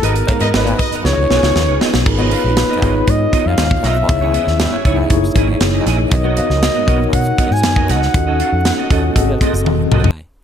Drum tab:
CC |----------------|x---------------|----------------|----------------|
HH |xxxx-xxx--------|--x-x-x-x-x-x-x-|x-x-x-x-x-x-x-x-|x-x-x-x-x-x-x-x-|
SD |----o---o-ooo-oo|----o-------o-o-|---oo-------o-o-|---oo-------o-oo|
T1 |----------------|----------------|----------------|----------------|
T2 |----------------|----------------|----------------|----------------|
FT |----------------|----------------|----------------|----------------|
BD |--o---o---------|o-----o-o-o--o--|o-----o-o-o-----|o-----o-o-o--o--|

CC |----------------|
HH |x-x-x-x-x-x-----|
SD |----o-----------|
T1 |------------o---|
T2 |--------------o-|
FT |---------------o|
BD |o-----o-o-o-----|